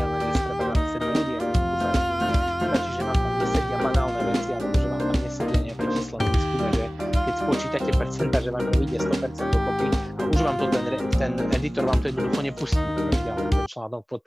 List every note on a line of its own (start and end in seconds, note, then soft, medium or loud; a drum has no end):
0.00 1.51 D#2 medium
0.00 1.51 D#3 medium
0.00 0.71 G4 loud
0.20 0.29 A#3 medium
0.20 0.29 D#4 medium
0.20 0.29 G4 medium
0.20 0.29 D5 medium
0.20 closed hi-hat medium
0.35 kick medium
0.35 snare loud
0.35 closed hi-hat medium
0.59 0.64 A#3 medium
0.59 0.64 D#4 medium
0.59 0.65 G4 medium
0.59 0.65 C5 loud
0.59 closed hi-hat medium
0.68 0.77 A#3 medium
0.68 0.77 D#4 medium
0.68 0.77 G4 medium
0.68 0.77 D5 medium
0.75 0.99 D#4 medium
0.75 kick loud
0.75 closed hi-hat medium
1.00 1.05 A#3 medium
1.00 1.42 D#4 medium
1.00 1.05 D#4 medium
1.00 1.05 G4 medium
1.00 1.05 A#4 medium
1.00 closed hi-hat soft
1.07 1.17 A#3 medium
1.07 1.17 D#4 medium
1.07 1.17 G4 medium
1.07 1.17 D5 medium
1.15 snare medium
1.15 closed hi-hat medium
1.40 1.48 A#3 medium
1.40 1.49 D#4 medium
1.40 3.03 F4 loud
1.40 1.49 G4 medium
1.40 1.49 D5 medium
1.40 closed hi-hat medium
1.54 3.11 F1 medium
1.54 3.11 F2 medium
1.54 kick loud
1.54 closed hi-hat medium
1.80 1.89 A3 medium
1.80 1.89 D#4 medium
1.80 1.89 F4 medium
1.80 1.89 C5 medium
1.80 closed hi-hat medium
1.94 kick medium
1.94 snare loud
1.94 closed hi-hat loud
2.20 2.25 A3 medium
2.20 2.25 D#4 medium
2.20 2.25 F4 medium
2.20 2.25 C5 medium
2.20 closed hi-hat medium
2.27 2.37 A3 medium
2.27 2.37 D#4 medium
2.27 2.37 F4 medium
2.27 2.37 D5 medium
2.27 snare soft
2.34 kick loud
2.34 closed hi-hat medium
2.47 snare soft
2.60 2.65 A3 medium
2.60 2.65 D#4 medium
2.60 2.65 F4 medium
2.60 2.65 C5 loud
2.60 closed hi-hat medium
2.68 2.77 A3 medium
2.68 2.77 D#4 medium
2.68 2.77 F4 medium
2.68 2.77 C5 medium
2.74 snare medium
2.74 closed hi-hat medium
3.00 3.08 A3 medium
3.00 3.08 D#4 medium
3.00 3.08 F4 medium
3.00 3.97 G4 medium
3.00 3.09 C5 medium
3.00 closed hi-hat medium
3.14 4.71 A#1 medium
3.14 4.70 A#2 medium
3.14 kick loud
3.14 closed hi-hat medium
3.40 3.48 G#3 medium
3.40 3.48 C4 medium
3.40 3.48 D#4 medium
3.40 3.49 A#4 medium
3.40 closed hi-hat medium
3.54 kick medium
3.54 snare loud
3.54 closed hi-hat medium
3.78 3.83 G#3 medium
3.78 3.84 C4 medium
3.78 3.84 D#4 medium
3.78 3.84 A#4 loud
3.78 closed hi-hat medium
3.86 3.96 G#3 medium
3.86 3.96 C4 medium
3.86 3.96 D#4 medium
3.86 3.96 C5 medium
3.94 4.60 F4 loud
3.94 kick loud
3.94 closed hi-hat medium
4.07 snare soft
4.19 4.24 G#3 medium
4.19 4.24 C4 medium
4.19 4.24 D#4 medium
4.19 4.24 F4 medium
4.19 closed hi-hat medium
4.27 4.36 G#3 medium
4.27 4.36 C4 medium
4.27 4.36 D#4 medium
4.27 4.36 A#4 medium
4.34 snare medium
4.34 closed hi-hat medium
4.59 4.68 G#3 medium
4.59 4.68 C4 medium
4.59 5.67 D4 medium
4.59 4.68 D#4 medium
4.59 4.68 G4 medium
4.59 closed hi-hat medium
4.74 6.30 C2 medium
4.74 6.30 C3 medium
4.74 kick loud
4.74 closed hi-hat medium
4.99 5.08 A#3 medium
4.99 5.08 D4 medium
4.99 5.08 D#4 medium
4.99 5.08 C5 medium
4.99 closed hi-hat medium
5.14 kick loud
5.14 snare loud
5.14 closed hi-hat medium
5.40 5.44 A#3 medium
5.40 5.44 D4 medium
5.40 5.44 D#4 medium
5.40 5.44 F4 loud
5.40 closed hi-hat medium
5.46 5.55 A#3 medium
5.46 5.56 D4 medium
5.46 5.56 D#4 medium
5.46 5.56 D#5 medium
5.46 snare soft
5.54 kick loud
5.54 closed hi-hat medium
5.68 snare soft
5.79 5.83 A#3 medium
5.79 5.83 D4 medium
5.79 5.84 D#4 medium
5.79 5.84 C5 medium
5.79 closed hi-hat medium
5.87 5.96 A#3 medium
5.87 5.96 D4 medium
5.87 5.96 D#4 medium
5.87 5.96 C5 medium
5.95 snare medium
6.19 6.27 A#3 medium
6.19 6.27 D4 medium
6.19 6.28 D#4 medium
6.19 6.96 G4 medium
6.19 6.28 C5 medium
6.19 mid tom medium
6.27 floor tom medium
6.34 7.90 D#2 medium
6.34 7.90 D#3 medium
6.34 kick loud
6.34 crash medium
6.59 6.67 G3 medium
6.59 6.68 D#4 medium
6.59 6.68 F4 medium
6.59 6.68 D5 medium
6.59 closed hi-hat medium
6.73 kick medium
6.73 snare loud
6.73 closed hi-hat medium
6.99 7.04 G3 medium
6.99 7.03 D#4 medium
6.99 7.04 F4 medium
6.99 7.04 D5 medium
6.99 closed hi-hat medium
7.06 7.15 G3 medium
7.06 7.16 D#4 medium
7.06 7.16 F4 medium
7.13 7.56 F4 medium
7.13 kick loud
7.13 closed hi-hat medium
7.26 snare soft
7.39 7.44 G3 medium
7.39 7.44 D#4 medium
7.39 7.44 F4 medium
7.39 7.44 D5 medium
7.39 closed hi-hat medium
7.48 7.56 G3 medium
7.48 7.56 D#4 medium
7.48 7.56 F4 medium
7.48 7.56 D5 medium
7.52 7.80 D#4 medium
7.52 snare medium
7.52 closed hi-hat medium
7.79 7.88 G3 medium
7.79 8.17 C4 medium
7.79 7.88 D#4 medium
7.79 7.88 F4 medium
7.79 7.88 A#4 medium
7.79 closed hi-hat medium
7.92 8.70 C2 medium
7.92 8.70 C3 medium
7.92 kick loud
7.92 closed hi-hat medium
8.19 8.28 G3 medium
8.19 8.28 C4 medium
8.19 8.28 D#4 medium
8.19 8.28 A#4 medium
8.19 closed hi-hat medium
8.33 kick loud
8.33 snare loud
8.33 closed hi-hat medium
8.59 8.63 G3 medium
8.59 8.63 C4 medium
8.59 8.63 D#4 medium
8.59 8.64 A#4 medium
8.59 closed hi-hat medium
8.67 8.74 G3 medium
8.67 8.74 C4 medium
8.67 8.74 D#4 medium
8.67 8.74 A#4 medium
8.73 9.50 D#2 medium
8.73 9.50 D#3 medium
8.73 kick loud
8.73 closed hi-hat medium
8.86 snare soft
8.99 9.03 G3 medium
8.99 9.03 C#4 medium
8.99 9.03 D#4 medium
8.99 9.04 A#4 loud
8.99 closed hi-hat medium
9.05 9.15 G3 medium
9.05 9.15 C#4 medium
9.05 9.15 D#4 medium
9.05 9.15 A#4 medium
9.13 snare medium
9.13 closed hi-hat medium
9.38 9.47 G3 medium
9.38 9.47 C#4 medium
9.38 9.47 D#4 medium
9.38 10.16 G4 loud
9.38 9.47 C#5 medium
9.38 closed hi-hat medium
9.53 11.09 G#1 medium
9.53 11.09 G#2 medium
9.53 kick loud
9.53 closed hi-hat medium
9.79 9.87 G#3 medium
9.79 9.88 C4 medium
9.79 9.88 G4 medium
9.79 9.88 A#4 medium
9.79 closed hi-hat medium
9.92 kick medium
9.92 snare loud
9.92 closed hi-hat medium
10.19 10.23 G#3 medium
10.19 10.23 C4 medium
10.19 10.23 G4 medium
10.19 10.23 C5 medium
10.19 closed hi-hat medium
10.26 10.35 G#3 medium
10.26 10.35 C4 medium
10.26 10.35 G4 medium
10.26 10.35 A#4 medium
10.33 10.78 F4 loud
10.33 kick loud
10.33 closed hi-hat medium
10.46 snare soft
10.59 10.63 G#3 medium
10.59 10.63 C4 medium
10.59 10.63 G4 medium
10.59 10.63 C5 medium
10.59 closed hi-hat medium
10.66 10.75 G#3 medium
10.66 10.75 C4 medium
10.66 10.75 G4 medium
10.66 10.75 C5 medium
10.72 snare medium
10.72 closed hi-hat medium
10.76 11.03 D#4 medium
10.98 11.07 G#3 medium
10.98 11.07 C4 medium
10.98 11.40 C4 medium
10.98 11.07 G4 medium
10.98 11.08 A#4 medium
10.98 closed hi-hat medium
11.12 12.69 A#1 medium
11.12 12.69 A#2 medium
11.12 kick loud
11.12 closed hi-hat medium
11.38 11.47 G#3 medium
11.38 11.47 C4 medium
11.38 11.47 D#4 medium
11.38 11.47 A#4 medium
11.38 closed hi-hat medium
11.52 kick medium
11.52 snare loud
11.52 closed hi-hat medium
11.78 11.83 G#3 medium
11.78 11.83 C4 medium
11.78 11.83 D#4 medium
11.78 11.83 F4 medium
11.78 closed hi-hat medium
11.85 11.94 G#3 medium
11.85 11.95 C4 medium
11.85 11.95 D#4 medium
11.85 11.95 G#4 medium
11.85 snare soft
11.93 kick loud
11.93 closed hi-hat medium
12.07 snare soft
12.17 12.22 G#3 medium
12.17 12.22 C4 medium
12.17 12.22 D#4 medium
12.17 12.23 A#4 medium
12.17 closed hi-hat medium
12.24 12.34 G#3 medium
12.24 12.34 C4 medium
12.24 12.34 D#4 medium
12.24 12.34 G4 medium
12.32 12.57 D#5 medium
12.32 snare medium
12.32 closed hi-hat medium
12.57 12.95 A#4 medium
12.57 closed hi-hat medium
12.72 13.66 D#2 medium
12.72 13.66 D#3 medium
12.72 13.14 D#4 medium
12.72 kick loud
12.72 closed hi-hat medium
12.96 13.05 G3 medium
12.96 13.06 D4 medium
12.96 13.06 D#4 medium
12.96 13.06 A#4 medium
12.96 closed hi-hat medium
13.12 13.51 F4 medium
13.12 kick medium
13.12 snare medium
13.12 closed hi-hat medium
13.36 13.41 G3 medium
13.36 13.41 D4 medium
13.36 13.42 D#4 medium
13.36 13.42 A#4 medium
13.36 closed hi-hat medium
13.45 13.54 G3 medium
13.45 13.54 D4 medium
13.45 13.54 D#4 medium
13.45 13.54 A#4 medium
13.52 13.66 G4 medium
13.52 kick loud
13.52 closed hi-hat medium